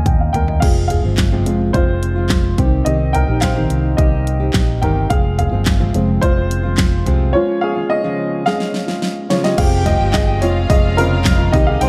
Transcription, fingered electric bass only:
0.06 0.32 D#2 medium
0.34 0.60 D#2 medium
0.62 1.01 F1 medium
1.04 1.46 G1 medium
1.46 1.72 F1 medium
1.74 2.54 F1 medium
2.58 2.84 C2 medium
2.86 3.25 C2 medium
3.28 3.67 A#1 medium
3.70 3.96 C2 medium
3.98 4.50 C2 loud
4.54 4.80 A#1 medium
4.82 5.08 G1 medium
5.10 5.50 F1 medium
5.53 5.92 G1 medium
5.95 6.21 F1 loud
6.23 7.02 F1 medium
7.07 7.33 C2 medium
9.58 9.97 F1 loud
10.00 10.42 G1 medium
10.42 10.68 F1 medium
10.70 11.50 F1 loud
11.53 11.79 C2 medium
11.81 11.89 C2 loud

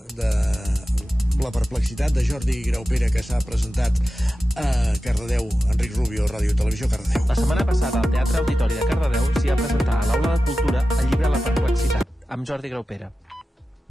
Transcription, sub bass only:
0.21 0.31 A#1 medium
0.32 0.43 A#1 loud
0.43 0.53 A#1 medium
0.65 0.75 A#1 medium
0.87 0.98 A#1 medium
1.09 1.19 A#1 medium
1.20 1.31 A#1 loud
1.31 1.42 A#1 medium
1.53 1.64 A#1 medium
1.75 1.86 A#1 medium
1.98 2.07 A#1 medium
2.08 2.19 A#1 loud
2.20 2.30 A#1 medium
2.42 2.52 A#1 medium
2.64 2.74 A#1 medium
2.86 2.96 A#1 medium
2.96 3.07 A#1 loud
3.08 3.18 A#1 medium
3.30 3.40 A#1 medium
3.52 3.62 A#1 medium
3.74 3.84 A#1 medium
3.85 3.96 A#1 loud
3.96 4.06 A#1 medium
4.18 4.28 A#1 medium
4.40 4.50 A#1 medium
4.62 4.72 A#1 medium
4.73 4.84 A#1 loud
4.84 4.95 A#1 medium
5.06 5.17 A#1 medium
5.29 5.39 A#1 medium
5.51 5.60 A#1 medium
5.61 5.72 A#1 loud
5.73 5.83 A#1 medium
5.95 6.05 A#1 medium
6.17 6.27 A#1 medium
6.39 6.49 A#1 medium
6.49 6.60 A#1 loud
6.61 6.71 A#1 medium
6.83 6.93 A#1 medium
7.05 7.15 A#1 medium
7.27 7.37 A#1 medium
7.37 7.48 A#1 loud
7.49 7.59 A#1 medium
7.71 7.81 A#1 medium
7.93 8.03 A#1 medium
8.15 8.25 A#1 medium
8.26 8.37 A#1 loud
8.37 8.47 A#1 medium
8.59 8.70 A#1 medium
8.81 8.92 A#1 medium
9.03 9.13 A#1 medium
9.14 9.25 A#1 loud
9.26 9.36 A#1 medium
9.48 9.58 A#1 medium
9.70 9.80 A#1 medium
9.92 10.02 A#1 medium
10.02 10.13 A#1 loud
10.14 10.24 A#1 medium
10.36 10.46 A#1 medium
10.58 10.68 A#1 medium
10.80 10.90 A#1 medium
10.90 11.01 A#1 loud
11.02 11.12 A#1 medium
11.24 11.34 A#1 medium
11.46 11.56 A#1 medium
11.68 11.78 A#1 medium
11.79 11.90 A#1 medium
11.90 12.00 A#1 medium

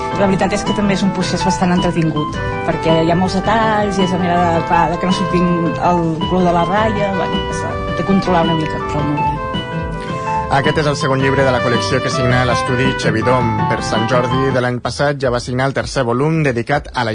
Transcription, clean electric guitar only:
0.11 0.23 C5 medium
0.67 0.78 B5 medium
0.84 0.96 C5 medium
1.21 1.33 C5 medium
1.41 1.52 A5 medium
1.77 1.89 B5 medium
1.96 2.08 C5 medium
2.16 2.27 C6 medium
2.34 2.45 D5 medium
2.52 2.64 G5 medium
2.88 3.00 B5 medium
3.07 3.19 D5 medium
3.44 3.55 D5 medium
3.62 3.74 D5 medium
3.99 4.11 B5 medium
4.18 4.29 D5 medium
4.36 4.48 D6 medium
4.55 4.66 C5 medium
4.72 4.84 A5 medium
5.10 5.21 B5 medium
5.28 5.40 C5 medium
5.65 5.77 C5 medium
5.83 5.95 A5 medium
6.21 6.32 B5 medium
6.40 6.51 C5 medium
6.59 6.70 C6 medium
6.77 6.88 D5 medium
6.96 7.07 G5 medium
7.33 7.44 B5 medium
7.51 7.62 D5 medium
7.87 7.99 D5 medium
8.07 8.18 G5 medium
8.43 8.54 B5 medium
8.63 8.74 D5 medium
8.80 8.91 D6 medium
8.99 9.10 C5 medium
9.17 9.28 A5 medium
9.54 9.65 B5 medium
9.72 9.83 C5 medium
10.08 10.19 C5 medium
10.27 10.38 A5 medium
10.64 10.75 B5 medium
10.82 10.94 C5 medium
11.01 11.12 C6 medium
11.20 11.31 D5 medium
11.38 11.49 G5 medium
11.57 11.68 D5 medium
11.74 11.86 B5 medium
11.93 12.04 D5 medium
12.11 12.23 D6 medium
12.30 12.41 D5 medium
12.48 12.60 G5 medium
12.66 12.78 D5 medium
12.85 12.96 B5 medium
13.02 13.14 D5 medium
13.22 13.33 D6 medium
13.39 muted clean electric guitar stroke medium
13.59 13.70 A5 medium
13.77 13.88 C5 medium
13.94 14.06 B5 medium
14.13 14.25 C5 medium
14.31 14.43 C6 medium
14.50 muted clean electric guitar stroke medium

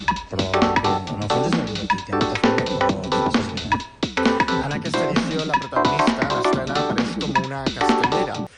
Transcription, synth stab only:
0.53 0.61 D4 loud
0.53 0.61 F#4 medium
0.53 0.61 G4 medium
0.53 0.60 A4 loud
0.62 0.74 D4 medium
0.62 0.74 F#4 medium
0.62 0.74 G4 medium
0.62 0.74 A4 medium
0.84 0.97 D4 loud
0.84 0.97 F#4 medium
0.84 0.97 G4 medium
0.84 0.97 A4 loud
1.30 1.48 D4 medium
1.30 1.48 F#4 medium
1.30 1.48 G4 medium
1.30 1.48 A4 medium
2.13 2.20 D4 medium
2.13 2.20 F#4 medium
2.13 2.20 G4 medium
2.13 2.20 A4 loud
2.21 2.33 D4 medium
2.21 2.33 F#4 medium
2.21 2.33 G4 medium
2.21 2.33 A4 loud
2.44 2.77 C4 medium
2.44 2.77 G4 medium
2.44 2.77 A4 medium
2.44 2.77 B4 medium
2.81 2.88 C4 medium
2.81 2.88 G4 medium
2.81 2.88 A4 medium
2.81 2.88 B4 loud
3.12 3.29 C4 medium
3.12 3.29 G4 medium
3.12 3.29 A4 medium
3.12 3.29 B4 medium
4.17 4.24 C4 loud
4.17 4.24 G4 loud
4.17 4.24 A4 medium
4.17 4.24 B4 loud
4.25 4.38 C4 medium
4.25 4.38 G4 medium
4.25 4.38 A4 medium
4.25 4.38 B4 loud
4.48 4.61 C4 medium
4.48 4.61 G4 medium
4.48 4.61 A4 medium
4.48 4.61 B4 loud
4.94 5.11 D4 medium
4.94 5.11 E4 medium
4.94 5.11 F#4 medium
4.94 5.11 C5 medium
5.76 5.83 D4 medium
5.76 5.83 E4 medium
5.76 5.83 F#4 medium
5.76 5.83 C5 loud
5.84 5.97 D4 medium
5.84 5.97 E4 medium
5.84 5.97 F#4 medium
5.84 5.97 B4 medium
5.99 6.06 D4 medium
5.99 6.06 E4 medium
5.99 6.06 F#4 medium
5.99 6.06 C5 loud
6.30 6.42 D4 medium
6.30 6.42 E4 medium
6.30 6.42 F#4 medium
6.30 6.42 C5 loud
6.45 6.52 D4 medium
6.45 6.52 E4 medium
6.45 6.52 F#4 medium
6.45 6.52 D5 loud
6.75 6.93 D4 medium
6.75 6.93 F#4 medium
6.75 6.93 G4 medium
6.75 6.93 A4 medium
7.81 7.88 D4 loud
7.81 7.88 F#4 medium
7.81 7.88 G4 medium
7.81 7.88 A4 loud
7.89 8.02 D4 medium
7.89 8.02 F#4 medium
7.89 8.02 G4 medium
7.89 8.02 A4 loud
8.12 8.24 D4 medium
8.12 8.24 F#4 medium
8.12 8.24 G4 medium
8.12 8.24 A4 loud

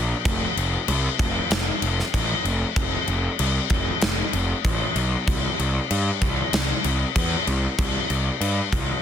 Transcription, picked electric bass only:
0.00 0.13 A#1 medium
0.25 0.44 F1 medium
0.57 0.76 F1 medium
0.88 1.07 C2 medium
1.19 1.38 F1 medium
1.50 1.69 F1 medium
1.82 2.01 F1 medium
2.14 2.33 A1 medium
2.44 2.64 F1 medium
2.76 2.95 F1 medium
3.08 3.27 F1 medium
3.39 3.58 C2 medium
3.71 3.90 F1 medium
4.02 4.21 F1 medium
4.33 4.52 F1 medium
4.64 4.84 A1 medium
4.95 5.15 B1 medium
5.27 5.46 C2 medium
5.59 5.78 C2 medium
5.91 6.10 G2 medium
6.22 6.41 C2 medium
6.53 6.72 C2 medium
6.85 7.04 C2 medium
7.16 7.35 E2 medium
7.47 7.66 C2 medium
7.78 7.97 C2 medium
8.10 8.29 C2 medium
8.41 8.60 G2 medium
8.72 8.91 C2 medium

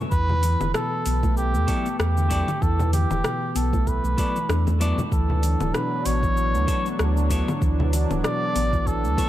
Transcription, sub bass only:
0.12 0.56 E2 loud
0.61 0.72 E1 loud
1.06 1.56 B1 medium
1.55 1.66 E2 medium
1.99 2.43 E2 loud
2.62 3.06 E2 loud
3.11 3.22 E1 loud
3.56 4.00 B1 medium
4.04 4.16 B1 medium
4.49 4.93 E2 medium
5.12 5.56 D2 loud
5.61 5.72 D1 loud
6.06 6.56 A1 loud
6.55 6.66 D2 medium
6.99 7.43 D2 loud
7.62 8.06 D2 loud
8.11 8.22 D1 loud
8.55 9.06 A1 medium
9.04 9.16 D2 medium

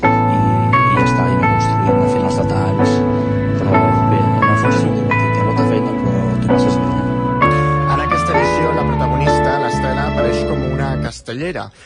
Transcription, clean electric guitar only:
0.05 0.69 A4 medium
0.73 0.97 C#5 medium
0.97 1.43 B4 medium
1.43 3.23 A4 medium
3.74 4.39 A4 medium
4.42 4.64 C#5 medium
4.65 4.77 B4 medium
5.11 6.92 B4 medium
7.42 8.07 C#5 medium
8.11 8.34 D5 medium
8.34 8.97 B4 medium
8.97 9.23 A4 medium
9.27 10.61 A4 medium

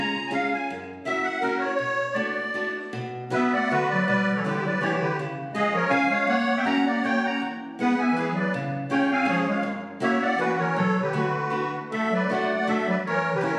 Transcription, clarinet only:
3.35 3.54 B3 medium
3.56 3.71 A3 medium
3.72 3.91 D3 medium
3.92 4.07 F#3 medium
4.08 4.35 G3 medium
4.37 4.45 E3 medium
4.45 4.64 D3 medium
4.64 4.80 F#3 medium
4.81 4.99 E3 medium
5.00 5.16 D3 medium
5.54 5.73 G#3 medium
5.74 5.90 F3 medium
5.90 6.10 C#4 medium
6.10 6.27 G#3 medium
6.28 6.55 A#3 medium
6.57 6.66 B3 medium
6.67 6.86 C#4 loud
6.88 7.03 A#3 medium
7.04 7.24 A#3 medium
7.29 7.43 C#4 medium
7.80 7.97 B3 medium
7.97 8.12 B3 medium
8.12 8.32 E3 medium
8.33 8.51 F#3 medium
8.92 9.10 C#4 medium
9.12 9.27 C4 medium
9.30 9.48 F3 medium
9.49 9.64 G#3 medium
10.01 10.21 A#3 medium
10.21 10.37 A#3 medium
10.38 10.58 E3 medium
10.61 10.76 E3 medium
10.78 11.01 F#3 loud
11.03 11.13 D3 medium
11.13 11.70 D3 medium
11.92 12.11 A3 medium
12.12 12.28 F#3 medium
12.29 12.53 A3 medium
12.56 12.67 A3 medium
12.69 12.88 A3 medium
12.88 12.96 F#3 medium
13.04 13.31 E3 medium
13.34 13.39 D3 medium
13.39 13.59 E3 medium

